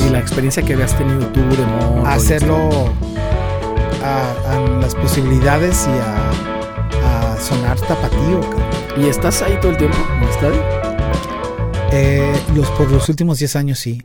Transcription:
0.01 F#1 F#3 A3 E4 A4 C#5, kick, closed hi-hat, muted conga, high conga
0.16 muted overdriven electric guitar stroke, high conga
0.31 A3 E4, muted overdriven electric guitar stroke, snare, closed hi-hat, tambourine
0.47 muted overdriven electric guitar stroke
0.61 A1 F#3 A3 E4, kick, snare, open hi-hat, muted conga, low conga
0.76 G1 E4 A4 D#5
0.91 F#1 E4 A4 C#5, kick, closed hi-hat, muted conga, low conga
1.06 A3 E4, muted overdriven electric guitar stroke, snare
1.21 F#3 A3 E4, muted overdriven electric guitar stroke, closed hi-hat, muted conga
1.36 A1 E4 A4 C#5, kick, snare, high conga
1.51 E4 A4 C#5, snare, closed hi-hat, tambourine
1.66 F#3 A3 E4, muted fingered electric bass stroke, high conga
1.81 C#2, muted overdriven electric guitar stroke, closed hi-hat
1.96 F#3 A3 E4, muted overdriven electric guitar stroke
2.11 C#2, muted overdriven electric guitar stroke, closed hi-hat, high conga
2.26 muted overdriven electric guitar stroke, kick, snare
2.41 F#2 F#3 A3 E4 A4 C#5, kick, closed hi-hat, muted conga, high conga
2.55 E2, muted overdriven electric guitar stroke, high conga
2.71 F#2 A3 E4, muted overdriven electric guitar stroke, snare, closed hi-hat, tambourine
2.86 B1, muted overdriven electric guitar stroke, kick
3.01 F#3 A3 E4, open hi-hat, low conga
3.16 G1 E4 A4 D#5
3.31 F#1 E4 F#4 A4 C#5, kick, crash, muted conga, low conga
3.48 snare
3.61 A3 E4 G#4 A4, muted overdriven electric guitar stroke, closed hi-hat, muted conga
3.76 A1 E4 A4 C#5, kick, snare, high conga
3.91 muted overdriven electric guitar stroke, snare, closed hi-hat, tambourine, muted conga
4.06 E4 A4 C#5, high conga
4.22 C#5, muted overdriven electric guitar stroke, muted fingered electric bass stroke, snare, open hi-hat
4.37 F#1, muted overdriven electric guitar stroke
4.52 E4 A4 C#5, muted fingered electric bass stroke, closed hi-hat, muted conga
4.67 F#2, kick
4.81 muted overdriven electric guitar stroke, kick, snare, closed hi-hat, muted conga, high conga
4.95 E2 E4 A4 C#5, high conga
5.11 A3 E4 G#4, muted overdriven electric guitar stroke, snare, closed hi-hat, tambourine
5.26 C#2, muted overdriven electric guitar stroke
5.41 G#1 E4 A4 C#5, kick, snare, open hi-hat, muted conga, low conga
5.56 G1, muted overdriven electric guitar stroke
5.71 F#1 G#3 A3 E4 A4 C#5, kick, closed hi-hat, muted conga, low conga
5.87 snare
6.01 muted overdriven electric guitar stroke, closed hi-hat, muted conga
6.16 C#2 E4 A4 C#5, kick, snare, high conga
6.30 muted overdriven electric guitar stroke, snare, closed hi-hat, tambourine, muted conga
6.45 E4 A4 C#5, high conga
6.60 muted overdriven electric guitar stroke, muted fingered electric bass stroke, closed hi-hat, muted conga
6.76 A1, muted overdriven electric guitar stroke
6.90 C#2 E4 A4 C#5, closed hi-hat, muted conga
7.07 kick, snare
7.21 C#5, muted overdriven electric guitar stroke, kick, closed hi-hat, muted conga, high conga
7.37 E4 A4 C#5, high conga
7.51 B4, muted overdriven electric guitar stroke, snare, closed hi-hat, tambourine, muted conga
7.67 F#2, muted overdriven electric guitar stroke, kick, snare
7.81 E4 A4 C#5, open hi-hat, low conga
7.98 G1, muted overdriven electric guitar stroke
8.12 F#1 G#3 A3 E4 F#4 A4 B4 C#5, kick, closed hi-hat, muted conga, low conga
8.28 snare
8.42 A4, muted overdriven electric guitar stroke, closed hi-hat
8.57 A1 E4 A4 C#5, kick, snare, high conga
8.72 muted overdriven electric guitar stroke, snare, closed hi-hat, tambourine
8.88 E4 A4 C#5, high conga
9.02 G#3 A3 E4 B4, muted overdriven electric guitar stroke, muted fingered electric bass stroke, snare, closed hi-hat, muted conga
9.18 F#1, muted overdriven electric guitar stroke
9.33 E4 A4 C#5, muted fingered electric bass stroke, closed hi-hat
9.48 F#2, kick
9.62 C#5, muted overdriven electric guitar stroke, kick, snare, closed hi-hat, muted conga, high conga
9.78 E2 E4 A4 C#5, high conga
9.91 C5, muted overdriven electric guitar stroke, snare, closed hi-hat, tambourine
10.08 C#2, muted overdriven electric guitar stroke
10.21 G#1 E4 A4 B4, kick, snare, open hi-hat, muted conga, low conga
10.26 C#5
10.38 G1, muted overdriven electric guitar stroke
10.51 F#1 E4 A4 C#5, kick, closed hi-hat, low conga
10.69 snare
10.82 F#3 A3 E4 E5, muted overdriven electric guitar stroke, closed hi-hat
10.98 C#2 E4 A4 C#5, kick, snare, high conga
11.12 C5, muted overdriven electric guitar stroke, snare, closed hi-hat, tambourine
11.28 E4 A4 C#5, high conga
11.42 B4, muted overdriven electric guitar stroke, muted fingered electric bass stroke, closed hi-hat, muted conga
11.58 A1, muted overdriven electric guitar stroke
11.73 F#2 E4 A4 C#5, closed hi-hat, muted conga
11.89 kick, snare
12.04 F#2, muted overdriven electric guitar stroke, kick, closed hi-hat, muted conga, high conga
12.18 F#1 E4 A4 C#5, high conga
12.34 muted overdriven electric guitar stroke, snare, closed hi-hat, tambourine
12.49 A1, muted overdriven electric guitar stroke, kick
12.63 F#1 E4 A4 C5 C#5, open hi-hat, muted conga, low conga
12.79 G1, muted overdriven electric guitar stroke
12.93 F#1 E4 A4 C#5, kick, closed hi-hat, low conga

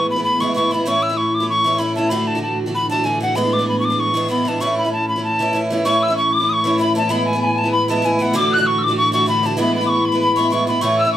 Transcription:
Already playing: A2 E3 G#3 B3 E4
0.10 B5
0.16 G#3 B3 E4
0.24 B5
0.40 E3 G#3 B3 E4 C#6
0.54 E3 G#3 B3 E4 C#6
0.71 E3 G#3 B3 E4 B5
0.85 A2 E3 A3 C#4 E4 C#6
1.03 E6
1.10 A3 C#4 E4
1.17 C#6
1.34 D6
1.40 A3 C#4 E4
1.49 C#6
1.64 E3 A3 C#4 E4
1.78 E3 A3 C#4 E4 B5
1.95 E3 A3 C#4 E4 A5
2.09 D2 A2 D3 A3 D4 F#4 B5
2.27 A5
2.35 D3 A3 D4 F#4
2.43 A5
2.66 D3 A3 D4 F#4
2.75 B5
2.89 D3 A3 D4 F#4 A5
3.04 D3 A3 D4 F#4 G#5
3.20 D3 A3 D4 F#4 F#5
3.35 E3 G#3 B3 D4 B5
3.53 D6
3.59 G#3 B3 D4
3.68 B5
3.80 C#6
3.85 D6
3.90 G#3 B3 D4
4.00 C#6
4.14 E3 G#3 B3 D4
4.28 E3 G#3 B3 D4 B5
4.45 E3 G#3 B3 D4 A5
4.60 A2 E3 A3 C#4 E4 C#6
4.78 B5
4.85 A3 C#4 E4
4.93 A5
5.09 B5
5.16 A3 C#4 E4
5.24 A5
5.39 E3 A3 C#4 E4
5.53 E3 A3 C#4 E4
5.70 E3 A3 C#4 E4
5.85 A2 E3 A3 C#4 E4 C#6
6.02 E6
6.08 A3 C#4 E4
6.15 C#6
6.32 D6
6.40 A3 C#4 E4
6.48 D#6
6.52 C#6
6.64 E3 A3 C#4 E4
6.78 E3 A3 C#4 E4 B5
6.95 E3 A3 C#4 E4 A5
7.09 E3 G#3 B3 E4 B5
7.26 G#5
7.33 G#3 B3 E4
7.41 G#5 B5
7.58 A5
7.64 G#3 B3 E4
7.72 B5
7.88 E3 G#3 B3 E4 A5
8.02 E3 G#3 B3 E4 G#5
8.19 E3 G#3 B3 E4 F#5
8.33 D2 A2 D3 A3 D4 F#4 D6
8.51 F#6
8.57 D3 A3 D4 F#4
8.65 C#6
8.78 E6
8.82 D6
8.88 D3 A3 D4 F#4
8.97 C#6
9.12 D3 A3 D4 F#4 C#6
9.26 D3 A3 D4 F#4 B5
9.43 D3 A3 D4 F#4 A5
9.57 E3 G#3 B3 E4 B5
9.75 B5
9.81 G#3 B3 E4
9.86 C#6 D6
9.91 C#6
10.05 B5
10.12 G#3 B3 E4
10.20 B5
10.36 E3 G#3 B3 E4 C#6
10.50 E3 G#3 B3 E4 C#6
10.67 E3 G#3 B3 E4 B5
10.81 A2 E3 A3 C#4 E4 C#6
10.99 E6
11.05 A3 C#4 E4
11.12 C#6

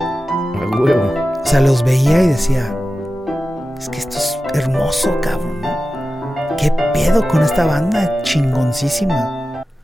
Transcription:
Already playing: C4 G4
0.00 E4 A5
0.28 F3 C4 F4 B5
0.57 F4 C6
0.73 D6
0.87 E3 C4 G4 D5
1.16 E4 E5
1.46 D3 D4 F4 F5
1.76 D4 D5
2.06 G2 C4 G4 E5
2.38 G3
2.68 G2 B3 G4
2.98 G3
3.27 E3 E5 G5
3.57 C3
3.87 B2
4.15 D3 D5 F5
4.44 C3 C5 E5
4.74 D3 B4 D5
5.03 E3 G4 C5
5.33 F3
5.63 D3 F5 A5
5.93 C3
6.22 C#3
6.36 D5 F5
6.50 E3 E5 G5
6.78 D3 D5 F5
7.07 C3 C5 E5
7.22 A4 C5
7.36 B2 A4 D5
7.51 D5 F5
7.65 A2 C5 E5
7.94 A#2 D5 F5
8.24 C3
8.53 D3
8.82 A#2
9.10 C3 E5 A5
9.54 E5 G5

